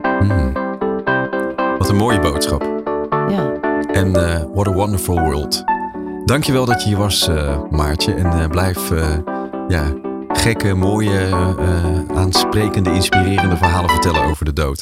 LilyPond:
<<
  \new Staff \with { instrumentName = "Synth pluck" } { \time 4/4 \key e \minor \tempo 4 = 117 r1 | r1 | d''4 e''4 fis''4 a''4~ | a''4 fis''2~ fis''8 r8 |
r1 | r1 | r4. fis''8 g''8 a''8 b''8 a''8 | }
  \new Staff \with { instrumentName = "Tine electric piano" } { \time 4/4 \key e \minor <g c' e' g' c''>8 <g c' e' g' c''>8 <g c' e' g' c''>8 <g c' e' g' a'>8 <g c' e' g' c''>8 <g c' e' g' c''>8 <g c' e' g' c''>8 <g c' e' g' c''>8 | <a d' fis' a' d''>8 <a d' fis' a' d''>8 <a d' fis' a' e''>8 <a d' fis' a' d''>8 <a d' fis' a' d''>8 <a d' fis' a' d''>8 <a d' fis' a' d''>8 <a d' fis' a' d''>8 | <g b e' fis'>8 <g b e' g'>8 <g b e' fis'>8 <g b e' fis'>8 <g b e' fis'>8 <g b e' fis'>8 <g b e' fis'>8 <fis a d' fis'>8~ | <fis a d' fis'>8 <fis a d' fis'>8 <fis a d' fis'>8 <fis a d' fis'>8 <fis a d' fis'>8 <fis a d' e'>8 <fis a d' fis'>8 <fis a d' a'>8 |
<g c' e' g'>8 <g c' e' g'>8 <g c' e' g'>8 <g c' e' fis'>8 <g c' e' g'>8 <g c' e' g'>8 <g c' e' g'>8 <g c' e' g'>8 | <fis a d' fis'>8 <fis a d' a'>8 <fis a d' fis'>8 <fis a d' fis'>8 <fis a d' fis'>8 <fis a d' fis'>8 <fis a d' fis'>8 <fis a d' fis'>8 | <g b e' fis' g'>8 <g b e' fis' g'>8 <g b e' fis' g'>8 <g b e' fis' g'>8 <g b e' fis' g'>8 <g b e' fis' a'>8 <g b e' fis' a'>8 <fis a d' fis' a'>8 | }
  \new Staff \with { instrumentName = "Sub bass" } { \clef bass \time 4/4 \key e \minor c,16 r8 c,16 r8 c,8 c8 r16 c,16 r16 c,16 c,16 cis,16 | d,16 r8 d,16 r8 d,8 d8 r16 d,16 r16 d,16 d,16 dis,16 | r1 | r1 |
r1 | r1 | e,16 r8 e,16 r8 e,8 e8 r16 e,16 r16 e,16 d,16 cis,16 | }
>>